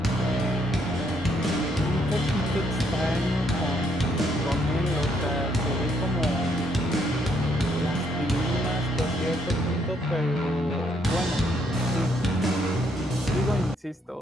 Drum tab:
CC |x-x-x-x-x-x-x-x-|x-x-x-x-x-x-x-x-|x-x-x-x-x-x-x-x-|x-x-x-x---------|
HH |----------------|----------------|----------------|----------------|
SD |-----o--o-------|--------o-------|-----o--o-------|-----o----------|
BD |o---o--o--o--o--|o---o--o--o--o--|o---o--o--o-o---|o---o--o--------|

CC |x---------------|
HH |----o---o---o---|
SD |--------o--o----|
BD |o-o----o-----o--|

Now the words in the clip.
eh, como que se ve un poquito extraño con, con él, o sea, se ve como plastilina hasta cierto punto, pero bueno, digo, digo, insisto,